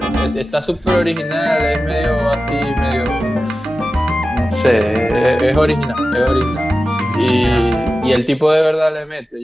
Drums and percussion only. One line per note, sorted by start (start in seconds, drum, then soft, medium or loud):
0.14 high conga loud
0.14 high timbale loud
0.87 high conga medium
0.87 high timbale loud
1.16 high conga soft
1.16 high timbale medium
1.31 high conga soft
1.31 high timbale medium
1.45 high conga loud
1.60 high conga soft
1.60 high timbale medium
1.75 high conga soft
1.75 low conga medium
1.75 high timbale medium
1.89 high conga soft
1.89 low conga medium
2.04 high conga medium
2.04 high timbale medium
2.18 high conga medium
2.33 high conga soft
2.33 high timbale loud
2.47 high conga soft
2.47 high timbale medium
2.62 high conga loud
2.62 high timbale medium
2.76 high conga soft
2.91 high conga soft
2.91 high timbale medium
3.06 high conga soft
3.06 high timbale loud
3.20 high conga medium
3.20 low timbale medium
3.35 high conga medium
3.50 high conga soft
3.50 high timbale loud
3.64 high conga soft
3.64 high timbale medium
3.79 high conga medium
3.93 high conga soft
3.93 high timbale medium
4.08 high conga soft
4.08 low conga medium
4.08 high timbale medium
4.23 high conga soft
4.37 high conga medium
4.37 high timbale medium
4.51 high conga medium
4.66 high conga soft
4.66 high timbale medium
4.81 high conga soft
4.81 high timbale medium
4.95 high conga loud
4.95 high timbale medium
5.10 high conga soft
5.24 high conga soft
5.24 high timbale medium
5.39 high conga soft
5.39 high timbale medium
5.54 high conga medium
5.54 low timbale medium
5.68 high conga medium
5.83 high conga soft
5.83 high timbale loud
5.98 high conga soft
5.98 high timbale medium
6.12 high conga loud
6.27 high conga soft
6.27 high timbale medium
6.41 high conga soft
6.41 low conga medium
6.41 high timbale medium
6.56 high conga soft
6.56 low conga medium
6.70 high conga medium
6.70 high timbale medium
6.99 high conga soft
6.99 high timbale loud
7.14 high conga soft
7.14 high timbale medium
7.28 high conga loud
7.28 high timbale medium
7.43 high conga soft
7.57 high conga soft
7.57 high timbale medium
7.72 high conga soft
7.72 high timbale loud
7.87 high conga medium
7.87 low timbale medium
8.01 high conga medium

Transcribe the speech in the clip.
está súper original, es medio así, medio. No sé, es, es original, es original. Sí, sí, ya. Y, y el tipo de verdad le mete.